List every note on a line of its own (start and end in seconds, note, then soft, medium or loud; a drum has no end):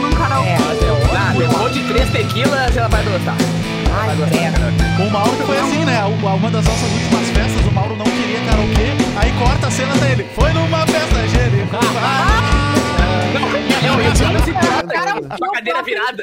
0.00 0.11 E2 medium
0.00 0.12 B2 loud
0.00 0.12 E3 loud
0.00 0.12 B4 medium
0.12 0.34 E2 medium
0.12 0.34 B2 medium
0.12 0.34 D5 medium
0.12 kick loud
0.12 open hi-hat medium
0.34 0.57 E2 medium
0.34 0.57 B2 medium
0.34 0.57 E5 medium
0.34 tambourine medium
0.56 0.80 E2 medium
0.56 0.80 B2 medium
0.56 1.03 D5 medium
0.56 snare loud
0.56 open hi-hat medium
0.56 tambourine loud
0.79 1.03 E2 medium
0.79 kick medium
0.79 tambourine medium
0.84 1.03 B2 medium
1.01 1.26 E2 medium
1.01 1.26 B2 medium
1.01 kick loud
1.01 open hi-hat medium
1.01 tambourine medium
1.06 2.42 E5 medium
1.28 1.49 E2 medium
1.28 1.50 B2 medium
1.49 1.73 E2 medium
1.49 1.73 B2 medium
1.49 snare loud
1.49 open hi-hat medium
1.49 tambourine medium
1.73 1.98 E2 loud
1.73 tambourine medium
1.77 1.98 B2 loud
1.77 1.99 E3 loud
1.98 2.20 E2 medium
1.98 2.20 B2 medium
1.98 kick loud
1.98 open hi-hat medium
2.20 2.44 E2 medium
2.20 2.44 B2 medium
2.20 tambourine medium
2.44 2.67 E2 medium
2.44 2.67 B2 medium
2.44 snare loud
2.44 open hi-hat medium
2.44 tambourine loud
2.68 2.90 E2 medium
2.68 2.90 B2 medium
2.68 kick medium
2.91 3.14 A2 medium
2.91 3.15 E3 loud
2.91 3.15 A3 medium
2.91 kick loud
2.91 open hi-hat soft
2.91 tambourine medium
3.17 3.37 A2 medium
3.17 3.37 E3 medium
3.38 3.60 A2 medium
3.38 3.60 E3 medium
3.38 snare loud
3.38 open hi-hat medium
3.38 tambourine loud
3.62 3.83 A2 medium
3.62 3.84 E3 loud
3.62 3.85 A3 loud
3.62 tambourine medium
3.84 4.06 A2 medium
3.84 4.06 E3 medium
3.84 kick loud
3.84 open hi-hat soft
4.09 4.30 A2 medium
4.09 4.30 E3 medium
4.09 tambourine medium
4.32 4.54 A2 medium
4.32 4.54 E3 medium
4.32 snare loud
4.32 open hi-hat medium
4.32 tambourine loud
4.55 4.77 A2 medium
4.55 4.77 E3 medium
4.55 kick medium
4.55 tambourine medium
4.78 5.01 A2 medium
4.78 5.01 E3 medium
4.78 4.95 G5 medium
4.78 kick loud
4.78 open hi-hat medium
4.78 tambourine medium
4.97 5.11 E5 medium
5.02 5.25 A2 medium
5.02 5.25 E3 medium
5.02 tambourine soft
5.12 5.26 D5 medium
5.24 5.48 A2 medium
5.24 5.42 A4 medium
5.24 snare loud
5.24 open hi-hat medium
5.24 tambourine loud
5.28 5.48 E3 medium
5.45 5.58 G4 medium
5.50 5.72 A2 loud
5.50 5.72 E3 loud
5.50 5.72 A3 loud
5.60 5.72 E4 loud
5.73 5.94 A2 medium
5.73 5.94 E3 medium
5.73 5.95 E4 medium
5.97 6.17 A2 medium
5.97 6.17 E3 medium
6.19 6.40 A2 medium
6.19 6.41 E3 medium
6.43 6.64 A2 medium
6.43 6.64 E3 medium
6.66 7.12 E2 medium
6.66 7.11 B2 medium
6.66 7.12 E3 loud
6.66 kick medium
6.66 crash loud
6.66 crash medium
7.11 7.35 A#2 medium
7.11 7.35 F3 loud
7.11 7.36 A#3 loud
7.11 snare loud
7.11 crash medium
7.35 7.58 A2 loud
7.35 7.59 E3 loud
7.35 7.60 A3 loud
7.35 kick loud
7.58 7.77 E2 medium
7.58 7.77 B2 medium
7.58 kick medium
7.58 crash medium
7.82 muted distorted electric guitar stroke medium
8.05 8.52 B2 medium
8.05 8.52 F#3 loud
8.05 8.52 B3 loud
8.05 snare loud
8.05 crash medium
8.52 8.75 A2 medium
8.52 8.75 E3 medium
8.52 8.75 A3 loud
8.52 kick loud
8.52 crash medium
8.75 8.98 D3 loud
8.75 8.99 A3 loud
8.75 8.99 D4 loud
8.75 kick loud
8.99 9.18 E2 medium
8.99 9.18 B2 medium
8.99 snare loud
8.99 crash medium
9.22 9.45 G2 loud
9.22 9.46 D3 loud
9.22 9.46 G3 loud
9.22 kick loud
9.46 9.65 E2 medium
9.46 9.66 B2 medium
9.46 kick medium
9.46 crash medium
9.69 9.92 A2 medium
9.69 9.92 E3 medium
9.69 9.93 A3 loud
9.93 10.12 E2 medium
9.93 10.12 B2 medium
9.93 snare loud
9.93 crash medium
10.40 10.86 E2 medium
10.40 10.86 B2 loud
10.40 10.86 E3 loud
10.40 kick loud
10.40 crash medium
10.87 11.10 A#2 medium
10.87 11.10 F3 medium
10.87 11.11 A#3 loud
10.87 snare loud
10.87 tambourine loud
10.87 crash medium
11.10 11.33 A2 loud
11.10 11.34 E3 loud
11.10 11.34 A3 loud
11.10 kick loud
11.34 11.53 E2 medium
11.34 11.53 B2 medium
11.34 kick loud
11.34 crash medium
11.59 muted distorted electric guitar stroke medium
11.81 12.27 B2 loud
11.81 12.28 F#3 loud
11.81 12.28 B3 loud
11.81 snare loud
11.81 tambourine loud
11.81 crash medium
12.28 12.51 A2 medium
12.28 12.51 E3 loud
12.28 12.52 A3 loud
12.28 kick loud
12.28 crash medium
12.52 12.75 D3 loud
12.52 12.75 A3 loud
12.52 12.76 D4 loud
12.52 kick loud
12.75 12.94 E2 medium
12.75 12.94 B2 medium
12.75 snare loud
12.75 tambourine medium
12.75 crash medium
12.98 13.68 D3 loud
12.98 13.68 A3 loud
12.98 13.69 D4 loud
12.98 kick loud
13.21 crash medium
13.68 14.14 E2 medium
13.68 14.15 B2 medium
13.68 14.16 E3 medium
13.68 snare medium
13.68 tambourine loud
13.82 high tom medium
13.93 mid tom loud
14.04 floor tom loud
14.14 14.37 E2 medium
14.14 14.38 B2 medium
14.14 14.38 E3 medium
14.14 kick loud
14.14 crash medium
14.39 14.60 E2 medium
14.39 14.60 B2 medium
14.39 kick medium
14.62 14.81 E2 medium
14.62 14.81 B2 medium
14.62 14.81 E3 loud
14.62 14.79 G5 loud
14.62 snare loud
14.62 crash medium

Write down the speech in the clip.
num karaokê. É, é. Ah, depois de três tequilas, ela vai gostar. Ela Ai, credo. O Mauro que foi assim, né? Uma das nossas últimas festas, o Mauro não queria karaokê, aí corta a cena, tá ele. Foi numa festa, Angélico. vai. Não, e, não, e é o se corta, Karaokê com a cadeira é virada.